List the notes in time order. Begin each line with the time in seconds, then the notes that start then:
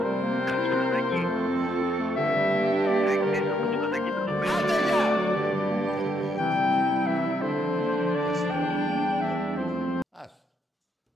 0.03 C3 G3 A#4 C5
0.22 A#3
0.40 C4
0.58 E4
0.76 C4
0.93 A#3
1.10 F2 F3 A4
1.29 A3
1.49 C4
1.67 F4
1.83 C4
2.00 A3
2.16 G2 D3 G4 E5
2.36 G3
2.54 A#3
2.72 D4
2.86 A#3 D5
3.08 G3
3.22 D3 A#4
3.43 G3
3.59 A#3
3.76 D4
3.92 A#3 C5
4.11 G3
4.27 D2 D3 F#4 D5
4.45 F#3
4.63 A3
4.80 C4
4.98 A3
5.17 F#3
5.34 G2 D3 G4
5.53 G3
5.70 A#3
5.86 G3
6.05 D3
6.22 G3
6.38 C3 E3 E4 G5
6.55 G3
6.73 C4
6.91 G3
7.06 E3 E5
7.27 G3
7.42 D3 D4 C5
7.62 F3
7.80 A#3
7.98 F3
8.15 D3 D5
8.35 F3
8.51 E2 E3 G5
8.71 G3
8.89 A#3
9.04 G3
9.21 E3 E5
9.40 G3
9.56 F2 F3 C4 C5
9.73 A3
9.91 F3